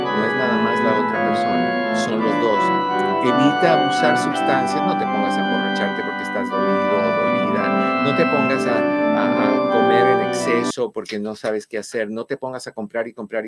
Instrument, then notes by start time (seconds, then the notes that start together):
pipe organ
0.05 G#1 G#2 G#4 B4
0.41 A1 A2
0.77 B1 B2
0.95 A1 A2
1.13 G#1 G#2 F4 C#5
1.48 B1 B2
1.84 A1 A2
2.02 G#1 G#2
2.19 E1 E2 D4 B4
2.54 F#1 F#2 E4
2.89 G1 G2 F#4
3.08 E4
3.25 D2 D3 D4 F#5
3.61 C2 C3 F#4
3.97 B1 B2 E4
4.15 D4
4.33 G1 G2 E4 G5
4.69 D4
5.06 C4
5.42 B3
6.51 G1 G2 B3 D5
6.87 A1 A2
7.22 B1 B2
7.40 A1 A2
7.58 G1 G2 C4 E5
7.93 B1 B2
8.28 A1 A2
8.46 G1 G2
8.64 F#1 F#2 D4 D5
9.00 A1 A2
9.17 B1 B2
9.34 C2 C3
9.69 B1 B2 G4
10.22 F#4
10.40 E4
10.57 D4